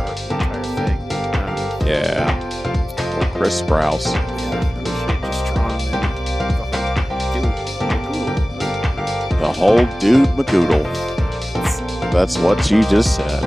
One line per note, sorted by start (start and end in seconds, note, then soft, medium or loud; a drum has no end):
0.00 0.28 G1 medium
0.00 0.10 G4 medium
0.00 11.17 G4 medium
0.00 0.10 A4 medium
0.00 0.10 A#4 medium
0.00 12.82 C5 medium
0.00 13.46 D5 medium
0.00 0.10 F5 loud
0.00 12.82 F5 medium
0.00 13.46 D6 medium
0.06 open hi-hat medium
0.06 tambourine soft
0.17 open hi-hat loud
0.17 tambourine medium
0.30 0.74 G1 loud
0.30 0.74 G4 medium
0.30 0.74 A4 medium
0.30 0.74 A#4 medium
0.30 0.74 A5 loud
0.30 closed hi-hat medium
0.30 tambourine soft
0.30 high conga medium
0.40 kick loud
0.40 clap loud
0.40 closed hi-hat medium
0.40 tambourine soft
0.53 closed hi-hat soft
0.53 tambourine soft
0.53 high conga medium
0.62 5.32 A5 medium
0.62 open hi-hat loud
0.62 tambourine medium
0.77 1.08 G1 loud
0.77 0.92 G4 medium
0.77 0.92 A4 medium
0.77 0.92 A#4 medium
0.77 0.92 G5 medium
0.77 closed hi-hat medium
0.77 tambourine soft
0.87 kick loud
0.87 closed hi-hat medium
0.87 tambourine medium
1.00 tambourine soft
1.00 high conga medium
1.10 1.45 G1 loud
1.10 1.36 G4 medium
1.10 1.36 A4 medium
1.10 1.36 A#4 medium
1.10 1.36 F5 loud
1.10 open hi-hat loud
1.10 tambourine medium
1.24 closed hi-hat medium
1.24 tambourine soft
1.34 kick loud
1.34 clap loud
1.34 closed hi-hat medium
1.34 tambourine medium
1.47 1.79 G1 medium
1.47 1.72 G4 medium
1.47 1.72 A4 medium
1.47 1.72 A#4 medium
1.47 1.72 F5 loud
1.47 tambourine soft
1.57 open hi-hat loud
1.57 tambourine medium
1.70 closed hi-hat medium
1.70 tambourine soft
1.80 2.15 F1 medium
1.80 1.98 F4 medium
1.80 1.98 A4 medium
1.80 1.98 C5 medium
1.80 1.98 D#5 loud
1.80 kick loud
1.80 closed hi-hat medium
1.80 tambourine medium
1.94 open hi-hat medium
1.94 tambourine soft
2.04 open hi-hat loud
2.04 tambourine medium
2.17 2.62 F1 medium
2.17 2.61 F4 medium
2.17 2.61 A4 medium
2.17 2.61 C5 medium
2.17 2.61 G5 loud
2.17 closed hi-hat medium
2.17 tambourine soft
2.17 high conga loud
2.28 kick loud
2.28 clap loud
2.28 closed hi-hat medium
2.28 tambourine medium
2.41 closed hi-hat soft
2.41 tambourine soft
2.51 open hi-hat loud
2.51 tambourine medium
2.64 2.96 F1 loud
2.64 2.79 F4 medium
2.64 2.79 A4 medium
2.64 2.79 C5 medium
2.64 2.79 F5 medium
2.64 closed hi-hat medium
2.64 tambourine soft
2.74 kick loud
2.74 closed hi-hat medium
2.74 tambourine medium
2.88 tambourine soft
2.97 3.32 F1 loud
2.97 3.23 F4 medium
2.97 3.23 A4 medium
2.97 3.23 C5 medium
2.97 3.23 D#5 loud
2.97 clap medium
2.97 open hi-hat loud
2.97 tambourine loud
3.12 closed hi-hat medium
3.12 tambourine soft
3.21 kick loud
3.21 clap loud
3.21 closed hi-hat medium
3.21 tambourine medium
3.35 3.66 F2 medium
3.35 3.60 F4 medium
3.35 3.60 A4 medium
3.35 3.60 C5 medium
3.35 3.60 D#5 loud
3.35 tambourine soft
3.44 open hi-hat loud
3.44 tambourine loud
3.58 closed hi-hat medium
3.58 tambourine soft
3.68 4.03 A#1 medium
3.68 3.85 A4 loud
3.68 3.85 A#4 medium
3.68 3.85 C5 medium
3.68 3.85 D5 loud
3.68 kick loud
3.68 closed hi-hat medium
3.68 tambourine medium
3.82 open hi-hat medium
3.82 tambourine soft
3.92 open hi-hat loud
3.92 tambourine medium
4.05 4.49 A#1 medium
4.05 4.49 A4 medium
4.05 4.49 A#4 medium
4.05 4.49 C5 medium
4.05 4.49 G5 loud
4.05 closed hi-hat medium
4.05 tambourine soft
4.05 high conga medium
4.15 kick loud
4.15 clap loud
4.15 closed hi-hat medium
4.15 tambourine soft
4.28 closed hi-hat soft
4.28 tambourine soft
4.28 high conga medium
4.38 open hi-hat loud
4.38 tambourine medium
4.52 4.83 A#1 loud
4.52 4.67 A4 medium
4.52 4.67 A#4 medium
4.52 4.67 C5 medium
4.52 4.67 F5 medium
4.52 closed hi-hat medium
4.52 tambourine soft
4.62 kick loud
4.62 closed hi-hat medium
4.62 tambourine medium
4.76 tambourine soft
4.76 high conga medium
4.85 5.20 A#1 loud
4.85 5.11 A4 medium
4.85 5.11 A#4 medium
4.85 5.11 C5 medium
4.85 5.11 D5 loud
4.85 open hi-hat loud
4.85 tambourine medium
4.99 closed hi-hat medium
4.99 tambourine soft
5.08 kick loud
5.08 clap loud
5.08 closed hi-hat medium
5.08 tambourine soft
5.22 5.54 C2 loud
5.22 5.47 G4 medium
5.22 5.47 A#4 medium
5.22 5.47 C5 medium
5.22 5.47 D#5 loud
5.22 tambourine soft
5.32 open hi-hat loud
5.32 tambourine loud
5.46 closed hi-hat medium
5.46 tambourine soft
5.56 5.90 C2 medium
5.56 5.73 G4 loud
5.56 5.73 A#4 medium
5.56 5.73 C5 medium
5.56 5.73 D#5 loud
5.56 kick loud
5.56 closed hi-hat medium
5.56 tambourine medium
5.69 open hi-hat medium
5.69 tambourine soft
5.76 7.43 A#5 medium
5.76 open hi-hat loud
5.76 tambourine medium
5.92 6.37 C2 loud
5.92 6.36 G4 medium
5.92 6.36 A#4 medium
5.92 6.36 C5 medium
5.92 6.36 G5 loud
5.92 closed hi-hat soft
5.92 tambourine soft
5.92 high conga medium
6.03 kick loud
6.03 clap loud
6.03 closed hi-hat medium
6.03 tambourine medium
6.16 closed hi-hat soft
6.16 tambourine soft
6.26 open hi-hat loud
6.26 tambourine medium
6.40 6.71 C2 loud
6.40 6.54 G4 medium
6.40 6.54 A#4 medium
6.40 6.54 C5 medium
6.40 6.54 F5 medium
6.40 closed hi-hat soft
6.40 tambourine soft
6.50 kick loud
6.50 closed hi-hat medium
6.50 tambourine medium
6.63 tambourine soft
6.72 7.07 C2 loud
6.72 6.90 G4 medium
6.72 6.90 A#4 medium
6.72 6.90 C5 medium
6.72 6.90 F5 loud
6.72 clap medium
6.72 open hi-hat loud
6.72 tambourine medium
6.86 closed hi-hat medium
6.86 tambourine soft
6.96 kick loud
6.96 clap loud
6.96 closed hi-hat medium
6.96 tambourine medium
7.10 7.41 C2 loud
7.10 7.35 G4 medium
7.10 7.35 A#4 medium
7.10 7.35 C5 medium
7.10 7.35 G5 loud
7.10 tambourine soft
7.20 open hi-hat loud
7.20 tambourine medium
7.33 closed hi-hat medium
7.33 tambourine soft
7.43 7.78 G1 loud
7.43 7.60 G4 medium
7.43 7.60 A4 medium
7.43 7.60 A#4 medium
7.43 7.60 F5 loud
7.43 kick loud
7.43 closed hi-hat medium
7.43 tambourine soft
7.54 12.82 A5 medium
7.54 open hi-hat medium
7.54 tambourine soft
7.66 open hi-hat loud
7.66 tambourine loud
7.80 8.24 G1 loud
7.80 8.24 G4 medium
7.80 8.24 A4 medium
7.80 8.24 A#4 medium
7.80 8.24 A5 loud
7.80 closed hi-hat medium
7.80 tambourine soft
7.80 high conga medium
7.90 kick loud
7.90 clap loud
7.90 closed hi-hat medium
7.90 tambourine medium
8.04 closed hi-hat soft
8.04 tambourine soft
8.04 high conga medium
8.13 open hi-hat loud
8.13 tambourine medium
8.27 8.58 G1 loud
8.27 8.42 G4 medium
8.27 8.42 A4 medium
8.27 8.42 A#4 medium
8.27 8.42 G5 medium
8.27 closed hi-hat medium
8.27 tambourine soft
8.37 kick loud
8.37 closed hi-hat medium
8.37 tambourine medium
8.50 tambourine soft
8.50 high conga medium
8.60 8.95 G1 loud
8.60 8.86 G4 medium
8.60 8.86 A4 medium
8.60 8.86 A#4 medium
8.60 8.86 F5 loud
8.60 open hi-hat loud
8.60 tambourine loud
8.74 closed hi-hat medium
8.84 kick loud
8.84 clap loud
8.84 closed hi-hat medium
8.84 tambourine soft
8.97 9.29 G1 loud
8.97 9.22 G4 loud
8.97 9.22 A4 medium
8.97 9.22 A#4 medium
8.97 9.22 F5 loud
8.97 tambourine soft
9.07 open hi-hat loud
9.07 tambourine loud
9.21 closed hi-hat medium
9.21 tambourine soft
9.31 9.65 F1 medium
9.31 9.48 F4 medium
9.31 9.48 A4 medium
9.31 9.48 C5 medium
9.31 9.48 D#5 loud
9.31 kick loud
9.31 closed hi-hat medium
9.31 tambourine soft
9.44 open hi-hat medium
9.44 tambourine soft
9.54 open hi-hat loud
9.54 tambourine medium
9.68 10.12 F1 medium
9.68 10.11 F4 medium
9.68 10.11 A4 medium
9.68 10.11 C5 medium
9.68 10.11 G5 loud
9.68 closed hi-hat medium
9.68 tambourine soft
9.68 high conga medium
9.77 kick loud
9.77 clap loud
9.77 closed hi-hat medium
9.77 tambourine soft
9.91 closed hi-hat soft
9.91 tambourine soft
10.01 open hi-hat medium
10.01 tambourine medium
10.14 10.46 F1 medium
10.14 10.29 F4 medium
10.14 10.29 A4 medium
10.14 10.29 C5 medium
10.14 10.29 F5 medium
10.14 closed hi-hat medium
10.14 tambourine soft
10.24 kick loud
10.24 closed hi-hat medium
10.24 tambourine soft
10.38 tambourine soft
10.47 10.82 F1 loud
10.47 10.73 F4 medium
10.47 10.73 A4 medium
10.47 10.73 C5 medium
10.47 10.73 D#5 loud
10.47 clap medium
10.47 open hi-hat loud
10.47 tambourine loud
10.62 closed hi-hat medium
10.62 tambourine soft
10.71 kick loud
10.71 clap loud
10.71 closed hi-hat medium
10.71 tambourine medium
10.85 11.16 F1 medium
10.85 11.10 F4 loud
10.85 11.10 A4 medium
10.85 11.10 C5 medium
10.85 11.10 D#5 loud
10.85 tambourine soft
10.95 open hi-hat medium
10.95 tambourine medium
11.08 closed hi-hat medium
11.08 tambourine soft
11.18 11.53 A#1 loud
11.18 13.46 G4 medium
11.18 11.35 A4 loud
11.18 11.35 A#4 medium
11.18 11.35 C5 medium
11.18 11.35 D5 loud
11.18 kick loud
11.18 closed hi-hat medium
11.18 tambourine soft
11.32 open hi-hat medium
11.32 tambourine soft
11.41 open hi-hat loud
11.41 tambourine medium
11.55 11.99 A#1 medium
11.55 11.99 A4 medium
11.55 11.99 A#4 medium
11.55 11.99 C5 medium
11.55 11.99 G5 loud
11.55 closed hi-hat medium
11.55 tambourine soft
11.55 high conga medium
11.65 kick loud
11.65 clap loud
11.65 closed hi-hat medium
11.65 tambourine soft
11.78 closed hi-hat soft
11.78 tambourine soft
11.78 high conga medium
11.88 open hi-hat medium
11.88 tambourine medium
12.02 12.33 A#1 medium
12.02 12.17 A4 medium
12.02 12.17 A#4 medium
12.02 12.17 C5 medium
12.02 12.17 F5 medium
12.02 closed hi-hat medium
12.02 tambourine soft
12.12 kick loud
12.12 closed hi-hat medium
12.12 tambourine soft
12.25 tambourine soft
12.25 high conga medium
12.35 12.70 A#1 loud
12.35 12.61 A4 medium
12.35 12.61 A#4 medium
12.35 12.61 C5 medium
12.35 12.61 D5 loud
12.35 open hi-hat loud
12.35 tambourine medium
12.49 closed hi-hat medium
12.49 tambourine soft
12.59 kick loud
12.59 clap loud
12.59 closed hi-hat medium
12.59 tambourine soft
12.72 13.04 C2 medium
12.72 12.97 G4 loud
12.72 12.97 A#4 medium
12.72 12.97 C5 medium
12.72 12.97 D#5 loud
12.72 tambourine soft
12.82 open hi-hat loud
12.82 tambourine medium
12.89 13.46 C5 medium
12.96 13.46 F5 medium
12.96 closed hi-hat medium
12.96 tambourine soft
13.05 13.40 C2 medium
13.05 13.23 G4 loud
13.05 13.23 A#4 medium
13.05 13.23 C5 medium
13.05 13.23 D#5 loud
13.05 kick loud
13.05 closed hi-hat medium
13.05 tambourine medium
13.19 open hi-hat medium
13.19 tambourine soft
13.26 13.46 A#5 medium
13.26 open hi-hat loud
13.26 tambourine medium
13.43 13.46 C2 loud
13.43 13.46 G4 medium
13.43 13.46 A#4 medium
13.43 13.46 C5 medium
13.43 13.46 G5 loud
13.43 closed hi-hat medium
13.43 tambourine soft
13.43 high conga loud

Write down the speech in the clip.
art in the entire thing. Um, Yeah. Oh, Chris Sprouse. yeah, I wish he had just drawn in the whole dude Magoodle, but you know we The whole dude Magoodle. That's what you just said.